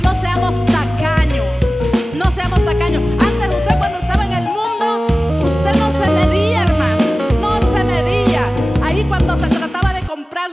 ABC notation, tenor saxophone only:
X:1
M:4/4
L:1/16
Q:"Swing 16ths" 1/4=95
K:Ebm
V:1 name="Tenor saxophone"
z16 | z12 z2 B,2- | B, E D3 D E3 F E3 D B,2 | C8 z8 |]